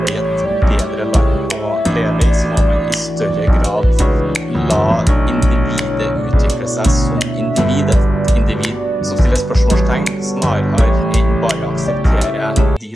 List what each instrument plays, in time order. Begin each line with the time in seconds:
Already playing: grand piano A1, analog synth pad G3 A3 E4 G4, synth keys A3 E4 G4 C#5
0.02 soft synth lead C5
0.07 soft synth lead C#5, finger snap, closed hi-hat
0.43 grand piano B1, soft synth lead D5
0.62 grand piano B1, kick
0.79 closed hi-hat
1.14 grand piano C#2, synth keys A3 E4 G4 C#5, kick, closed hi-hat
1.50 soft synth lead E5, finger snap, closed hi-hat
1.85 grand piano A1, analog synth pad E3 E4 F#4, synth keys D4 F#4 D5, closed hi-hat
2.21 soft synth lead D5, kick, closed hi-hat
2.57 kick, closed hi-hat
2.92 soft synth lead D5, finger snap, closed hi-hat
3.28 grand piano B1
3.47 grand piano B1, kick
3.64 soft synth lead B4, closed hi-hat
3.83 kick
3.99 grand piano C#2, synth keys D4 F#4 C#5, kick, closed hi-hat
4.35 finger snap, closed hi-hat
4.55 grand piano D2
4.70 grand piano G1, closed hi-hat
4.90 grand piano A1
5.06 grand piano B1, synth keys B2 A3 D4 C#5, analog synth pad D3 B3, kick, closed hi-hat
5.42 kick, closed hi-hat
5.78 soft synth lead C#5, finger snap, closed hi-hat
6.14 grand piano C#2, soft synth lead D5
6.33 grand piano C#2, kick
6.50 closed hi-hat
6.84 grand piano D2, synth keys B2 A3 D4 C#5, kick, closed hi-hat
7.17 soft synth lead D#5
7.21 soft synth lead E5, finger snap, closed hi-hat
7.56 grand piano G1, analog synth pad D3 G3 B3, synth keys G3 F#4 A4 B4, closed hi-hat
7.92 soft synth lead D5, kick, closed hi-hat
8.28 kick, closed hi-hat
8.63 soft synth lead D5, finger snap, closed hi-hat
9.00 grand piano G1
9.19 grand piano G1, kick
9.36 soft synth lead B4, closed hi-hat
9.55 kick
9.70 grand piano A1, synth keys G3 F#4 A4 C#5, kick, closed hi-hat
10.06 finger snap, closed hi-hat
10.42 grand piano G1, closed hi-hat
10.77 grand piano A1, analog synth pad C#3 A3 E4 G4, synth keys A3 E4 G4 C#5, kick, closed hi-hat
11.14 kick, closed hi-hat
11.49 soft synth lead C#5, finger snap, closed hi-hat
11.86 grand piano B1, soft synth lead D5
12.04 grand piano B1, kick
12.21 soft synth lead E5, closed hi-hat
12.56 grand piano C#2, synth keys A3 E4 G4 A4, soft synth lead C#5, kick, closed hi-hat